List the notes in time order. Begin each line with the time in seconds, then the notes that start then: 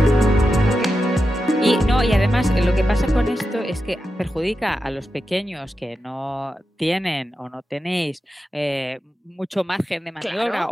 Already playing: G#1 F#3 B3 C#4 F#4 A#4 C#5, downlifter
0.06 G#4, shaker
0.21 G#3, shaker
0.37 udu, shaker
0.53 G#1, shaker
0.71 shaker
0.84 F#3, finger snap, shaker
1.03 shaker
1.17 kick, shaker
1.35 shaker
1.48 D#4, shaker
1.65 F#3 B3 C#4 G#4 A#4, shaker
1.81 F#1 G#3, kick, shaker
1.98 shaker
2.12 G#1, kick, shaker
2.30 shaker
2.44 G#1 F#3, shaker
2.62 shaker
2.76 shaker
2.94 shaker
3.08 G#1 D#4, shaker
3.26 G#4, shaker
3.40 G#3, finger snap, shaker
3.58 shaker
3.72 kick, shaker
3.91 shaker
4.05 F#3, shaker
4.22 kick, shaker
4.36 F#1, shaker
4.55 shaker
4.68 G#1 D#4, kick, shaker
4.86 G#4, shaker
5.00 G#1 G#3, shaker
5.18 shaker
5.33 shaker
5.50 shaker
5.64 G#1 F#3, shaker
5.81 shaker
5.96 finger snap, shaker
6.13 shaker
6.28 D#4, kick, shaker
6.45 G#4, shaker
6.60 G#3, shaker
6.92 F#1, kick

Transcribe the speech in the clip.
¿Para qué? Y no, y además lo que pasa con esto es que perjudica a los pequeños que no tienen o no tenéis eh, mucho margen de maniobra Claro.